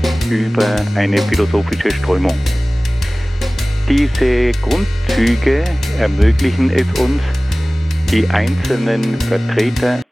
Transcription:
0.00 0.19 D#2 medium
0.00 snare medium
0.00 ride soft
0.21 0.75 A#2 medium
0.21 kick soft
0.21 hi-hat pedal medium
0.21 ride medium
0.60 snare soft
0.60 ride soft
0.77 1.31 G#2 medium
0.77 kick soft
0.77 ride medium
1.16 snare soft
1.16 ride soft
1.33 1.69 E2 medium
1.33 kick soft
1.33 hi-hat pedal soft
1.33 ride medium
1.71 1.80 E2 soft
1.71 ride soft
1.89 2.44 C#2 medium
1.89 kick soft
1.89 ride medium
2.29 ride soft
2.45 3.00 A#1 medium
2.45 kick soft
2.45 hi-hat pedal medium
2.45 ride medium
2.85 ride soft
3.01 3.56 F1 medium
3.01 kick soft
3.01 ride medium
3.41 snare soft
3.41 ride soft
3.58 4.12 G#1 medium
3.58 kick soft
3.58 hi-hat pedal medium
3.58 ride medium
3.98 ride soft
4.14 4.69 G1 medium
4.14 kick soft
4.14 ride medium
4.54 ride soft
4.70 5.25 F1 medium
4.70 kick soft
4.70 hi-hat pedal medium
4.70 ride medium
5.09 snare soft
5.09 ride soft
5.26 5.81 C2 medium
5.26 kick soft
5.26 ride medium
5.66 ride soft
5.82 6.37 C#2 medium
5.82 kick soft
5.82 hi-hat pedal soft
5.82 ride medium
6.21 kick medium
6.21 ride soft
6.38 6.93 F2 medium
6.38 kick soft
6.38 ride medium
6.78 ride soft
6.95 7.50 C2 medium
6.95 kick soft
6.95 hi-hat pedal medium
6.95 ride medium
7.34 ride soft
7.51 8.06 D#2 medium
7.51 kick soft
7.51 ride medium
7.91 ride soft
8.07 8.62 F2 medium
8.07 kick soft
8.07 hi-hat pedal medium
8.07 ride medium
8.47 ride soft
8.64 9.18 C3 medium
8.64 kick soft
8.64 ride medium
9.03 ride soft
9.19 9.74 A#2 medium
9.19 kick soft
9.19 hi-hat pedal medium
9.19 ride medium
9.59 ride soft
9.76 10.02 B2 medium
9.76 kick soft
9.76 ride medium

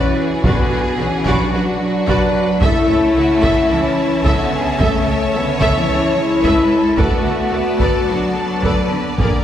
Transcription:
0.00 0.43 E3 medium
0.00 0.29 C#4 medium
0.00 0.15 F#4 medium
0.00 2.58 F#4 medium
0.00 0.15 B4 medium
0.00 0.18 B4 medium
0.00 2.62 B4 medium
0.00 0.15 D5 medium
0.00 2.58 F#5 medium
0.16 1.53 G#4 medium
0.44 0.52 B1 medium
0.44 0.99 D3 medium
0.44 0.99 B3 medium
0.44 0.70 F#4 medium
0.44 0.70 B4 medium
0.44 0.70 D5 medium
0.44 taiko loud
0.71 0.80 B1 soft
0.71 0.79 F#4 soft
0.71 0.79 B4 soft
0.71 0.79 D5 medium
0.98 1.07 B1 medium
0.98 1.40 E3 medium
0.98 1.40 C#4 medium
0.98 1.06 F#4 soft
0.98 1.07 B4 soft
0.98 1.07 D5 soft
1.25 1.34 B1 medium
1.25 1.51 F#4 medium
1.25 1.51 B4 medium
1.25 1.51 D5 medium
1.25 taiko medium
1.40 1.53 F#3 medium
1.40 1.53 D4 medium
1.52 1.61 B1 medium
1.52 1.80 F#3 medium
1.52 1.79 D4 medium
1.52 2.07 F#4 medium
1.52 1.62 F#4 medium
1.52 1.62 B4 soft
1.52 1.62 D5 soft
1.80 2.61 F#3 medium
1.80 2.60 D4 medium
2.07 2.15 B1 medium
2.07 2.33 F#4 medium
2.07 2.33 B4 medium
2.07 2.63 B4 medium
2.07 2.33 D5 medium
2.07 taiko medium
2.59 2.69 C#2 medium
2.59 3.70 A3 medium
2.59 6.97 C#4 medium
2.59 2.87 A4 medium
2.59 3.16 A4 medium
2.59 6.97 C#5 medium
2.59 6.97 E5 medium
2.59 2.87 E5 medium
2.59 2.88 E5 medium
2.59 6.97 A5 medium
2.59 taiko medium
2.64 3.72 E4 loud
2.88 2.96 C#2 medium
2.88 2.97 A4 medium
2.88 2.98 E5 medium
2.88 2.98 E5 soft
3.15 3.23 C#2 medium
3.15 3.72 F#4 medium
3.15 3.25 A4 medium
3.15 3.25 E5 medium
3.43 3.51 C#2 medium
3.43 3.68 A4 medium
3.43 3.68 E5 medium
3.43 3.69 E5 medium
3.43 taiko medium
3.69 3.78 C#2 medium
3.69 4.25 E3 medium
3.69 4.26 E4 medium
3.69 3.78 A4 medium
3.69 3.77 E5 medium
3.69 3.79 E5 medium
3.74 4.27 C#4 medium
4.23 4.31 C#2 medium
4.23 4.80 D3 medium
4.23 4.80 B3 loud
4.23 4.50 A4 medium
4.23 4.50 E5 medium
4.23 4.51 E5 medium
4.23 taiko medium
4.28 4.54 F#4 medium
4.55 4.81 G#4 medium
4.78 4.86 C#2 medium
4.78 5.35 C#3 medium
4.78 5.34 A3 medium
4.78 5.05 A4 medium
4.78 5.07 A4 medium
4.78 5.05 E5 medium
4.78 taiko loud
5.05 5.13 C#2 medium
5.05 5.15 A4 soft
5.05 6.41 C#5 medium
5.05 5.15 E5 medium
5.05 5.16 E5 soft
5.33 5.41 C#2 medium
5.33 5.75 D3 medium
5.33 5.76 B3 medium
5.33 5.42 A4 medium
5.33 5.42 E5 soft
5.33 5.43 E5 medium
5.60 5.68 C#2 medium
5.60 5.86 A4 medium
5.60 5.86 E5 medium
5.60 taiko medium
5.76 5.87 E3 medium
5.76 5.87 C#4 medium
5.88 5.96 C#2 medium
5.88 6.15 E3 medium
5.88 6.15 C#4 medium
5.88 5.96 A4 medium
5.88 5.96 E5 medium
5.88 5.97 E5 medium
6.15 6.98 G#3 medium
6.15 6.96 E4 loud
6.42 6.51 C#2 medium
6.42 6.68 A4 medium
6.42 6.71 B4 medium
6.42 6.68 E5 medium
6.42 6.69 E5 medium
6.42 taiko medium
6.70 6.98 A4 medium
6.96 7.05 D2 medium
6.96 8.04 A3 medium
6.96 7.52 F#4 medium
6.96 8.08 F#4 loud
6.96 7.23 A4 medium
6.96 7.23 B4 medium
6.96 7.23 D5 medium
6.96 9.15 A5 medium
6.96 taiko medium
7.01 9.20 B3 medium
7.01 9.20 A4 medium
7.01 9.44 D5 medium
7.24 7.32 D2 soft
7.24 7.32 A4 soft
7.24 7.32 B4 medium
7.24 7.34 D5 soft
7.51 7.59 D2 medium
7.51 7.59 A4 soft
7.51 7.59 B4 soft
7.51 7.80 B4 medium
7.51 7.62 D5 medium
7.78 7.87 D2 medium
7.78 8.04 A4 medium
7.78 8.08 A4 medium
7.78 8.04 B4 medium
7.78 8.06 D5 medium
7.78 taiko medium
8.05 8.15 D2 soft
8.05 8.89 F#3 medium
8.05 8.35 F#4 medium
8.05 8.13 A4 soft
8.05 8.13 B4 soft
8.05 8.16 D5 soft
8.10 8.92 D4 medium
8.35 8.62 A4 medium
8.61 8.70 D2 medium
8.61 8.88 A4 medium
8.61 8.87 B4 medium
8.61 9.18 B4 medium
8.61 taiko medium
8.65 8.90 D5 medium
8.90 9.17 D3 medium
8.90 9.19 B3 medium
9.18 9.26 A#1 medium
9.18 9.44 D3 medium
9.18 9.44 A#3 medium
9.18 9.44 G#4 medium
9.18 9.44 A#4 medium
9.18 9.44 D5 medium
9.18 9.44 G#5 medium
9.18 taiko medium

